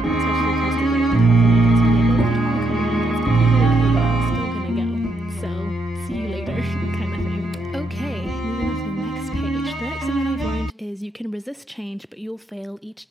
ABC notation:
X:1
M:6/8
L:1/8
Q:3/8=56
K:Fm
V:1 name="Tonewheel organ"
[Aed']6- | [Aed']6 | z6 | z6 |
z6 |]
V:2 name="Cello"
C2 D B,3 | A,3 C D C- | C B, A, F,2 G, | A,3 F, A, C- |
C C D E D E |]
V:3 name="Upright piano" clef=bass
E, E, E, E, E, E, | B,, E, E, E, [E,g] [E,f] | F, F, F,3 F, | C, F, F,3 F, |
E, E, E,3 E, |]
V:4 name="Upright bass" clef=bass
E,,3 B,,,3 | E,,3 B,,,3 | F,,2 F,,3 E,, | F,,2 F,,3 D,, |
E,,2 E,,3 D,, |]